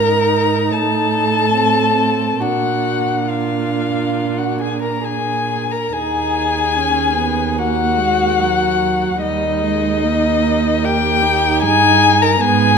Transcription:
Already playing: G#2 D#4 A#4 A#5
0.70 A2 A4 A5
1.53 C4
1.96 C4
2.40 A#2 D4 F#4 F#5
3.29 F4 F5
4.38 F#4 F#5
4.61 G#4 G#5
4.81 A#4 A#5
5.04 G#4 G#5
5.71 A#4 A#5
5.92 D#2 D#4 G#4 G#5
6.77 C#4
7.17 B3
7.58 A#3 F#4 F#5
7.97 G#3
8.39 F#3
9.20 D#2 G3 D#4 D#5
9.62 G#3
10.03 A#3
10.83 A#3 G4 G5
11.23 D#4
11.62 G2 G#4 G#5
12.22 A#4 A#5
12.41 G#2 B3 G#4 G#5

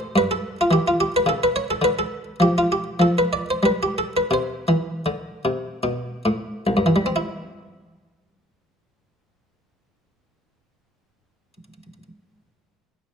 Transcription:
Already playing: C5
0.16 G2 B4
0.31 A4
0.61 F4
0.71 E3 G4
0.88 F4
1.00 G4
1.16 B4
1.26 C#3 A4
1.43 B4
1.56 C#5
1.71 A4
1.82 D3 B4
1.99 A4
2.40 F3 G4
2.58 F4
2.72 G4
2.99 F3 A4
3.18 B4
3.33 D5
3.50 C5
3.63 G3 B4
3.83 G4
3.98 A4
4.17 B4
4.31 C3 C5
4.68 E3
5.06 D3
5.45 C3
5.83 B2
6.25 A2
6.67 C2
6.77 G2
6.86 E3
6.96 G3
7.06 C4
7.16 E4

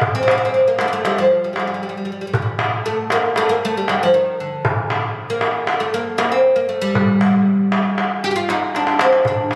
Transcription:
0.01 darbuka dum
0.15 C4
0.23 C4
0.28 C4, darbuka tek
0.38 C4
0.45 C4
0.54 C4
0.68 A#3
0.79 A3, darbuka tek
0.88 A#3
0.93 A3
1.05 G3, darbuka tek
1.18 F3
1.30 darbuka ka
1.44 G3
1.53 G3, darbuka tek
1.59 G3
1.67 G3
1.74 G3
1.82 G3, darbuka ka
1.89 G3
1.97 G3
2.05 G3
2.12 G3
2.21 G3
2.27 G3
2.34 G3, darbuka dum
2.42 G3
2.59 darbuka tek
2.86 A3
3.10 A#3, darbuka tek
3.36 A3, darbuka tek
3.49 A#3
3.62 A3, darbuka ka
3.77 G3
3.88 G3, darbuka tek
4.03 F3
4.13 D#3, darbuka ka
4.40 D3
4.65 darbuka dum
4.90 darbuka tek
5.30 A#3
5.41 darbuka tek
5.67 darbuka tek
5.80 A3
5.93 A#3, darbuka ka
6.18 A#3, darbuka tek
6.32 C4
6.44 darbuka ka
6.56 A#3
6.69 A3
6.81 G3
6.95 darbuka dum
7.21 darbuka tek
7.72 darbuka tek
7.98 darbuka tek
8.23 G4, darbuka ka
8.31 G4
8.36 F4
8.49 D#4, darbuka tek
8.75 D4, darbuka tek
8.87 darbuka ka
8.99 C4, darbuka tek
9.13 darbuka ka
9.25 D4, darbuka dum
9.51 darbuka tek

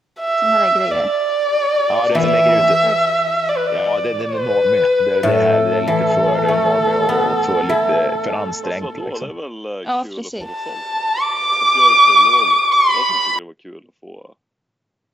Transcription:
0.20 E5
0.91 D5
2.15 E3 E5
3.49 D5
3.57 B4
3.67 D5
4.21 B4
5.23 A2 A4
5.88 E3
6.48 A3
7.09 B3
7.69 E4
10.44 A5
11.22 D6
12.71 B5

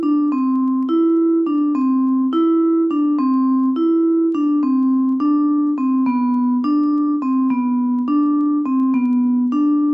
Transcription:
0.03 D4
0.32 C4
0.89 E4
1.47 D4
1.75 C4
2.33 E4
2.91 D4
3.19 C4
3.76 E4
4.34 D4
4.63 C4
5.20 D4
5.78 C4
6.06 B3
6.64 D4
7.22 C4
7.50 B3
8.08 D4
8.66 C4
8.94 B3
9.52 D4

